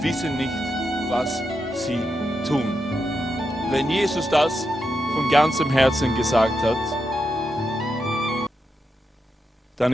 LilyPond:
<<
  \new Staff \with { instrumentName = "Violin" } { \time 3/4 \key a \major \tempo 4 = 63 fis''4. e''16 cis''16 d''4 | fis''8 a''16 gis''16 a''4 cis'''4 | a''4. gis''8 a''16 b''16 d'''16 cis'''16 | }
  \new Staff \with { instrumentName = "Grand piano" } { \time 3/4 \key a \major a,,16 e,16 gis16 e'16 fis'16 d''16 fis'16 e'16 e,16 gis16 e,16 gis16 | a,,16 e,16 a16 e'16 fis'16 cis''16 fis'16 e'16 e,16 a16 e,16 a16 | d,16 a,16 b16 e'16 fis'16 d''16 fis'16 e'16 a,16 b16 a,16 b16 | }
>>